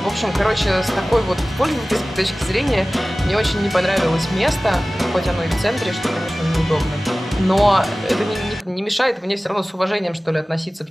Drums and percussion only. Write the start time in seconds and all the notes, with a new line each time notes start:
0.09 ride
0.35 kick, ride
0.61 kick, ride
0.87 snare, ride
1.12 kick, ride
1.38 kick, ride
1.64 ride
1.90 snare, ride
2.15 ride
2.41 kick, ride
2.67 kick, ride
2.93 snare, ride
3.19 kick, ride
3.44 kick, ride
3.70 ride
3.96 snare, ride
4.23 ride
4.48 kick, ride
4.74 kick, ride
4.99 snare, ride
5.25 kick, ride
5.51 kick, ride
5.77 ride
6.03 snare, ride
6.28 ride
6.54 kick, ride
6.80 kick, ride
7.05 snare, ride
7.31 kick, ride
7.57 kick, ride
7.84 snare, ride
8.09 snare, ride
8.35 ride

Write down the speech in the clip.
В общем, короче, с такой вот пользовательской точки зрения мне очень не понравилось место, хоть оно и в центре, что, конечно же, удобно. Но это не, не- не мешает мне все равно с уважением, что ли, относиться к